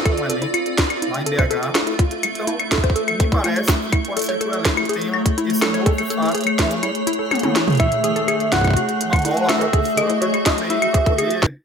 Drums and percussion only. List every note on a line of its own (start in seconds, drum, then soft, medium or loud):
0.05 kick loud
0.05 closed hi-hat medium
0.05 claves medium
0.18 closed hi-hat soft
0.30 closed hi-hat medium
0.42 closed hi-hat soft
0.54 closed hi-hat medium
0.54 claves medium
0.66 closed hi-hat soft
0.78 kick medium
0.78 snare loud
0.78 closed hi-hat medium
0.90 closed hi-hat soft
0.90 claves medium
1.02 closed hi-hat medium
1.14 closed hi-hat soft
1.26 closed hi-hat medium
1.39 kick medium
1.39 closed hi-hat soft
1.39 claves medium
1.51 closed hi-hat medium
1.63 closed hi-hat soft
1.75 snare loud
1.75 closed hi-hat medium
1.75 claves soft
1.87 closed hi-hat soft
1.99 kick loud
1.99 closed hi-hat medium
2.11 closed hi-hat soft
2.23 closed hi-hat medium
2.23 claves medium
2.35 closed hi-hat soft
2.47 closed hi-hat medium
2.60 closed hi-hat soft
2.60 claves soft
2.72 kick soft
2.72 snare loud
2.72 closed hi-hat medium
2.78 kick soft
2.84 kick medium
2.84 closed hi-hat soft
2.90 kick medium
2.96 closed hi-hat medium
3.08 closed hi-hat soft
3.08 claves medium
3.20 kick loud
3.20 closed hi-hat medium
3.32 kick medium
3.32 closed hi-hat soft
3.44 closed hi-hat medium
3.44 claves soft
3.56 closed hi-hat soft
3.68 kick loud
3.68 snare loud
3.68 closed hi-hat medium
3.93 kick loud
3.93 closed hi-hat medium
3.93 claves medium
4.05 closed hi-hat soft
4.17 closed hi-hat medium
4.19 closed hi-hat medium
4.22 closed hi-hat medium
4.24 closed hi-hat soft
4.26 closed hi-hat soft
4.29 closed hi-hat soft
4.41 closed hi-hat medium
4.53 closed hi-hat soft
4.65 kick medium
4.65 snare loud
4.65 closed hi-hat medium
4.77 closed hi-hat soft
4.77 claves medium
4.85 closed hi-hat soft
4.89 closed hi-hat medium
4.93 closed hi-hat soft
5.02 closed hi-hat soft
5.14 claves medium
5.26 kick medium
5.26 closed hi-hat medium
5.38 closed hi-hat medium
5.50 closed hi-hat soft
5.62 snare loud
5.62 closed hi-hat medium
5.62 claves medium
5.74 closed hi-hat soft
5.86 kick loud
5.86 closed hi-hat medium
5.98 closed hi-hat soft
5.98 claves medium
6.10 closed hi-hat medium
6.23 closed hi-hat soft
6.26 closed hi-hat soft
6.29 closed hi-hat soft
6.32 closed hi-hat soft
6.35 closed hi-hat medium
6.38 closed hi-hat soft
6.41 closed hi-hat soft
6.44 closed hi-hat soft
6.47 closed hi-hat soft
6.47 claves medium
6.59 kick medium
6.59 snare loud
6.59 closed hi-hat medium
6.71 closed hi-hat soft
6.83 closed hi-hat medium
6.83 claves medium
6.95 closed hi-hat soft
7.07 closed hi-hat medium
7.13 closed hi-hat soft
7.31 closed hi-hat soft
7.31 high tom medium
7.31 claves medium
7.35 closed hi-hat soft
7.39 closed hi-hat medium
7.43 closed hi-hat soft
7.43 high tom medium
7.56 snare loud
7.56 closed hi-hat medium
7.68 closed hi-hat soft
7.68 mid tom medium
7.70 closed hi-hat soft
7.73 closed hi-hat soft
7.75 closed hi-hat soft
7.77 kick loud
7.77 closed hi-hat soft
7.80 closed hi-hat medium
7.80 claves medium
7.92 closed hi-hat soft
8.04 closed hi-hat loud
8.16 closed hi-hat soft
8.28 closed hi-hat medium
8.28 claves medium
8.40 closed hi-hat soft
8.52 kick soft
8.52 snare loud
8.52 closed hi-hat loud
8.55 kick soft
8.58 kick soft
8.61 kick medium
8.64 kick medium
8.64 closed hi-hat soft
8.64 claves medium
8.67 kick medium
8.70 kick medium
8.73 kick medium
8.73 closed hi-hat medium
8.89 closed hi-hat soft
9.01 closed hi-hat medium
9.13 kick medium
9.13 closed hi-hat soft
9.13 claves medium
9.16 closed hi-hat soft
9.19 closed hi-hat soft
9.22 closed hi-hat soft
9.25 closed hi-hat medium
9.28 closed hi-hat soft
9.31 closed hi-hat soft
9.34 closed hi-hat soft
9.37 closed hi-hat soft
9.49 snare loud
9.49 closed hi-hat loud
9.49 claves medium
9.61 closed hi-hat soft
9.73 kick loud
9.73 closed hi-hat medium
9.85 closed hi-hat soft
9.98 closed hi-hat loud
9.98 claves medium
10.10 closed hi-hat soft
10.22 closed hi-hat medium
10.34 closed hi-hat soft
10.34 claves soft
10.46 kick medium
10.46 snare loud
10.46 closed hi-hat loud
10.58 closed hi-hat soft
10.70 closed hi-hat medium
10.82 closed hi-hat soft
10.82 claves medium
10.94 kick loud
10.94 closed hi-hat medium
11.06 kick medium
11.06 closed hi-hat soft
11.18 closed hi-hat medium
11.18 claves medium
11.31 closed hi-hat soft
11.43 kick loud
11.43 snare loud